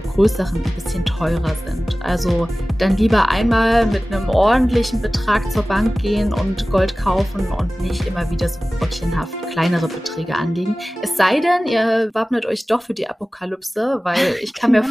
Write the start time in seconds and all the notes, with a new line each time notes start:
Already playing: C4 F4 F5
0.04 F1 E4, open hi-hat, high bongo
0.14 F1 F4, closed hi-hat
0.25 F4 C5, kick, closed hi-hat
0.35 closed hi-hat, high bongo
0.45 F1 F5, open hi-hat
0.55 F1 F4 A#4, closed hi-hat, high bongo
0.65 F#4, kick, clap, closed hi-hat
0.76 F4, closed hi-hat
0.86 F1 F4 A4, open hi-hat, high bongo
0.96 F1, closed hi-hat
1.06 kick, closed hi-hat, high bongo
1.16 F4 C5, closed hi-hat
1.27 F1 F4, open hi-hat
1.37 C2 F4, closed hi-hat, high bongo
1.47 F#4 C5, kick, clap, closed hi-hat
1.57 closed hi-hat, high bongo
1.67 F1 E4, open hi-hat
1.78 F1 F4, closed hi-hat
1.88 F4 C5, kick, closed hi-hat, high bongo
1.98 closed hi-hat
2.08 F1 F5, open hi-hat, high bongo
2.18 F1 F4 A#4, closed hi-hat
2.29 F#4, kick, clap, closed hi-hat
2.39 F4, closed hi-hat, high bongo
2.49 F1 F4, open hi-hat
2.59 F1, closed hi-hat, high bongo
2.69 kick, closed hi-hat
2.80 F4, closed hi-hat
2.90 F1 F#4, open hi-hat, high bongo
3.00 C2 F4, closed hi-hat
3.10 F4 A4, kick, clap, open hi-hat, high bongo
3.21 closed hi-hat
3.31 F1 F4, open hi-hat
3.41 F1 F4, high bongo
3.51 F4 A4, kick, closed hi-hat, high bongo
3.61 closed hi-hat
3.72 F1 F5, open hi-hat
3.82 F1 F4, closed hi-hat, high bongo
3.92 F#4, kick, clap, closed hi-hat
4.02 F4, closed hi-hat, high bongo
4.12 F1 F4, open hi-hat
4.23 F1, closed hi-hat
4.33 kick, closed hi-hat, high bongo
4.43 F4 A4, closed hi-hat
4.53 F1 F4, open hi-hat, high bongo
4.63 C2 F4, closed hi-hat
4.74 F#4 A4, kick, clap, closed hi-hat
4.84 closed hi-hat, high bongo
4.94 F1 F5, open hi-hat
5.04 F1 F4, closed hi-hat, high bongo
5.14 F4 A#4, kick, closed hi-hat
5.25 closed hi-hat
5.35 F1 F5, open hi-hat, high bongo
5.45 F1 F4 A4, closed hi-hat
5.55 F#4, kick, clap, closed hi-hat, high bongo
5.65 F4, closed hi-hat
5.76 F1 F4, open hi-hat
5.86 F1, high bongo
5.96 kick, closed hi-hat
6.06 F4 A#4, closed hi-hat, high bongo
6.16 F1 F4, open hi-hat
6.27 C2 F4, closed hi-hat
6.37 F#4 A#4, kick, clap, closed hi-hat, high bongo
6.47 closed hi-hat
6.57 F1 F5, open hi-hat, high bongo
6.67 F1 F4, closed hi-hat
6.78 F4 C5, kick, closed hi-hat
6.88 closed hi-hat, high bongo
6.98 F1 F5, open hi-hat
7.08 F1 F4 A#4, closed hi-hat, high bongo
7.18 F#4, kick, clap, closed hi-hat
7.29 F4, closed hi-hat
7.39 F1 F4 A4, open hi-hat, high bongo
7.49 F1, closed hi-hat
7.59 kick, closed hi-hat, high bongo
7.69 F4 C5, closed hi-hat
7.80 F1 F4, open hi-hat
7.90 C2 F4, high bongo
8.00 F#4 C5, kick, clap, closed hi-hat
8.10 closed hi-hat, high bongo
8.21 F1 F5, open hi-hat
8.31 F1 F4, closed hi-hat
8.41 F4 C5, kick, closed hi-hat, high bongo
8.51 closed hi-hat
8.61 F1 F5, open hi-hat, high bongo
8.72 F1 F4 A#4, closed hi-hat
8.82 F#4, kick, clap, closed hi-hat
8.92 F4, closed hi-hat, high bongo
9.02 F1 F4 A4, open hi-hat
9.12 F1, closed hi-hat, high bongo
9.23 closed hi-hat
9.33 F4, closed hi-hat
9.43 F4, open hi-hat, high bongo
9.53 F4, closed hi-hat
9.63 F4 F#4, snare, clap, open hi-hat, high bongo
9.74 snare, closed hi-hat
9.84 F5, open hi-hat
9.91 F4, snare, closed hi-hat, high bongo
10.04 C4 F4 A4
10.25 F5
10.35 F4
10.45 F#4 F5
10.55 F4
10.65 F4
10.96 F4 A4
11.06 F4
11.16 F4
11.27 F#4 A4
11.47 F5
11.57 F4
11.67 F4 A#4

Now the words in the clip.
größeren ein bisschen teurer sind. Also dann lieber einmal mit einem ordentlichen Betrag zur Bank gehen und Gold kaufen und nicht immer wieder so bröckchenhaft kleinere Beträge anlegen. Es sei denn, ihr wappnet euch doch für die Apokalypse, weil ich kann genau, mir